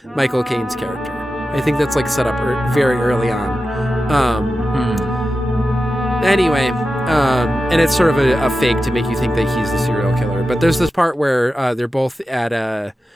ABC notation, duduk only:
X:1
M:4/4
L:1/8
Q:1/4=66
K:Bm
V:1 name="Duduk"
B,2 D2 C2 B,2 | A, z B,2 B,3 C | D2 E z D3 z |]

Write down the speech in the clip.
Michael Caine's character. I think that's like set up er- very early on. Um, Hmm. anyway um and it's sort of a, a fake to make you think that he's the serial killer but there's this part where uh they're both at a